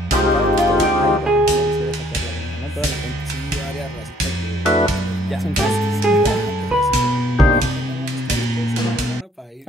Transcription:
0.11 C2 G#3 C4 D#4 F4 G4, kick, hi-hat pedal, ride
0.33 G#1
0.57 F1 F4, ride
0.79 D2 G4, kick, ride
1.26 G#4
1.47 D#2, kick, hi-hat pedal, ride
1.93 ride
2.15 E2, kick, ride
2.83 D2, kick, hi-hat pedal, ride
3.30 ride
3.52 D#2, kick, ride
3.97 D#2
4.20 F2, kick, hi-hat pedal, ride
4.65 A3 D4 E4 F#4 B4, ride
4.88 F#2, kick, ride
5.56 G#2 A4, kick, hi-hat pedal, ride
6.02 G#4, ride
6.25 A2 A4, kick, ride
6.47 F#2
6.70 D2 B4
6.93 B2, kick, hi-hat pedal, ride
7.39 A#3 D4 D#4 G4 C5, kick
7.61 C3, kick, ride
8.07 ride
8.30 A#2, kick, hi-hat pedal, ride
8.76 snare, ride
8.98 B2, kick, ride

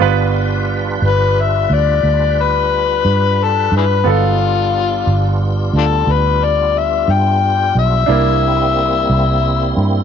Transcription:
0.00 G1 G3 B3 D4 F4 B4
1.02 G1
1.07 B4
1.41 E5
1.70 D2 D5
2.03 D2
2.42 B4
3.05 G2
3.43 A4
3.72 G2
3.77 E4 G#4 B4
4.04 G1 F#3 G3 B3 D#4 F4 A4
4.11 F4
4.37 G3 B3 D4 F4
5.07 G1
5.73 D2
5.78 D4 F4 A4
6.07 D2
6.12 B4
6.44 D5
6.78 E5
7.08 G2
7.12 G5
7.75 B1 E5
8.06 C2 G3 A#3 C4 D4 E4
9.09 C2
9.77 G2

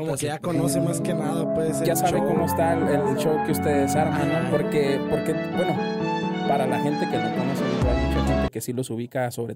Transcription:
0.55 C#3 E5
0.77 E3
0.89 D5
1.00 G#3 E5
1.23 C#4 D5
1.45 E5
1.68 C#3 E5
1.90 E3 F#5
2.13 G#3 G#5
2.36 F#2 A5
2.59 C#3
2.71 F#5
2.81 F#3
3.04 A3 A5
3.27 G#5
3.50 F#2 F#5
3.73 C#3
3.96 F#3
4.18 E3 E5
4.41 F#3
4.52 D5
4.64 A3 E5
4.86 D4 D5
5.08 E5
5.32 E3 E5
5.54 F#3 F#5
5.77 A3 G#5
6.00 E3 A5, riser
6.23 F#3
6.34 F#5
6.45 A3
6.68 D4 A5
6.91 G#5
7.13 E3 F#5
7.35 F#3 E5
7.59 A3 D5
7.82 C#2 C#3 G#3 C#4 E4 C#5 E5 G#5, kick, closed hi-hat
8.05 E3
8.16 D5, cross-stick
8.26 G#3 E5 F#5, closed hi-hat

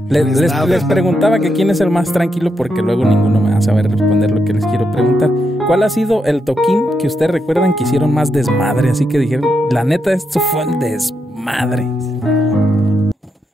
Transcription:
Already playing: G#2 D#4
0.18 C3
0.81 C#3
1.12 D#3 A#3 C#4
2.07 F3
2.70 F#3
3.02 G#2 D#3 C4 D#4 F4
4.00 D#4
4.63 F4
4.95 C#3 B3 F#4
5.60 G#4
6.57 A#4
6.88 D#4
7.56 G#4
7.82 B2
8.44 C#3 B4
8.76 D3
9.43 A#4
10.36 G#4
10.67 B3
11.60 B2
12.22 A#2 D#4
12.52 G#2 D#3 C4

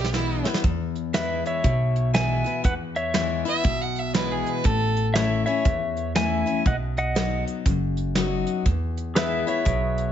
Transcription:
Already playing: B1 B2
0.00 G4
0.04 snare
0.13 E3 G#3 B3 E4, snare
0.44 B3 E4, snare
0.54 snare
0.64 E2, kick, closed hi-hat
0.95 closed hi-hat
1.13 E3 G#3 B3 E4 B4 E5, snare, closed hi-hat
1.46 C#5 E5, closed hi-hat
1.64 B1 B2, kick, closed hi-hat
1.96 closed hi-hat
2.14 E3 G#3 B3 E4 E5 G#5, snare, closed hi-hat
2.44 B3 E4, closed hi-hat
2.64 E2 B4 F#5, kick, closed hi-hat
2.96 C#5 E5, closed hi-hat
3.14 E3 G#3 B3 E4, snare, closed hi-hat
3.45 B3 E4 E5, closed hi-hat
3.64 B1 B2, kick, closed hi-hat
3.82 F#5
3.96 E5, closed hi-hat
4.14 E3 G#3 B3 E4 B4, snare, closed hi-hat
4.32 G#4
4.46 B4, closed hi-hat
4.64 A1 A2 A4, kick, closed hi-hat
4.97 closed hi-hat
5.14 E3 A3 C#4 E4 C#5 E5, snare, closed hi-hat
5.46 C#4 E4 C#5 E5, closed hi-hat
5.65 E2, kick, closed hi-hat
5.97 closed hi-hat
6.15 E3 A3 C#4 E4 E5 G#5, snare, closed hi-hat
6.46 C#4 E4, closed hi-hat
6.66 B1 B2 D#5 F#5, kick, closed hi-hat
6.97 D#5 F#5, closed hi-hat
7.15 F#3 B3 D#4 F#4, snare, closed hi-hat
7.47 closed hi-hat
7.66 F#1 F#2, kick, closed hi-hat
7.97 closed hi-hat
8.15 F#3 B3 D#4 F#4, snare, closed hi-hat
8.47 closed hi-hat
8.66 E2, kick, closed hi-hat
8.97 closed hi-hat
9.15 E3 G#3 B3 E4 G#4 B4 E5, snare, closed hi-hat
9.47 B3 E4 C#5 E5, closed hi-hat
9.65 B1 B2, kick, closed hi-hat
9.98 closed hi-hat

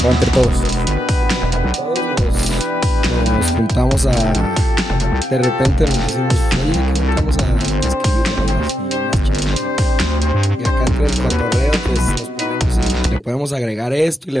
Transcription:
Already playing: B3 F#4 D#5 F#5, swell
0.00 D#2
0.11 snare
0.22 kick, snare, closed hi-hat
0.33 B1, snare, closed hi-hat
0.43 E1, kick, closed hi-hat
0.55 E4
0.63 G5, closed hi-hat
0.69 D5, closed hi-hat
0.72 closed hi-hat
0.77 D4 G4 B4
0.87 G1, closed hi-hat
1.09 kick, open hi-hat
1.30 snare, clap, closed hi-hat
1.42 E1
1.52 D4 G4 B4, closed hi-hat
1.64 B1
1.74 closed hi-hat
1.96 D4 G4 B4, closed hi-hat
2.17 E1, kick, closed hi-hat
2.39 closed hi-hat
2.43 closed hi-hat
2.46 closed hi-hat
2.51 D4 G4 B4, snare
2.61 closed hi-hat
2.83 kick, open hi-hat
3.04 B1, snare, clap, closed hi-hat
3.26 D4 G4 B4, closed hi-hat
3.38 E2
3.48 closed hi-hat
3.69 kick, closed hi-hat
3.91 F1 C4, kick, closed hi-hat
3.99 A4
4.13 closed hi-hat
4.17 closed hi-hat
4.20 F5, closed hi-hat
4.24 F4 G4 A4
4.35 A1, closed hi-hat
4.56 kick, open hi-hat
4.78 snare, clap, closed hi-hat
4.90 F1
5.00 F4 G4 A4, closed hi-hat
5.11 C2
5.22 closed hi-hat
5.43 F4 G4 A4, closed hi-hat
5.65 F1, kick, closed hi-hat
5.87 closed hi-hat
5.91 closed hi-hat
5.94 closed hi-hat
5.98 F4 G4 A4, snare
6.09 closed hi-hat
6.30 kick, open hi-hat
6.52 F1, snare, clap, closed hi-hat
6.74 C2, closed hi-hat
6.95 closed hi-hat
7.07 F4 G4 A4
7.17 C2, kick, closed hi-hat
7.39 G1, kick, closed hi-hat
7.47 G4
7.61 closed hi-hat
7.65 closed hi-hat
7.68 closed hi-hat
7.72 D4 G4 C5
7.77 D5
7.82 C2, closed hi-hat
8.04 kick, open hi-hat
8.26 snare, clap, closed hi-hat
8.37 G1
8.48 D4 G4 C5, closed hi-hat
8.59 D2
8.69 closed hi-hat
8.91 D4 G4 C5, closed hi-hat
9.13 G1, kick, closed hi-hat
9.35 closed hi-hat
9.38 closed hi-hat
9.42 closed hi-hat
9.46 D4 G4 C5, snare
9.56 closed hi-hat
9.78 kick, open hi-hat
10.00 D2, snare, clap, closed hi-hat
10.22 D4 G4 C5, closed hi-hat
10.33 G2
10.43 closed hi-hat
10.65 D4 G4 C5, kick, closed hi-hat
10.87 B1 B3, kick, closed hi-hat
11.09 F#4, closed hi-hat
11.12 closed hi-hat
11.16 closed hi-hat
11.20 D#4 F#4 B4 D#5
11.27 D#2 F#5, closed hi-hat
11.52 kick, open hi-hat
11.74 snare, clap, closed hi-hat
11.85 B1
11.96 D#4 F#4 B4, closed hi-hat
12.07 F#1
12.17 closed hi-hat
12.39 D#4 F#4 B4, closed hi-hat
12.61 B1, kick, closed hi-hat
12.82 closed hi-hat
12.86 closed hi-hat
12.90 closed hi-hat
12.94 D#4 F#4 B4, snare
13.04 B1, closed hi-hat

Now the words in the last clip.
O entre todos. Este, pues entre todos nos, nos juntamos a... De repente nos decimos, oye, hay que juntarnos a que escribir rolas y unas chelas acá. Y acá entre el cotorreo, pues nos ponemos y le podemos agregar esto y le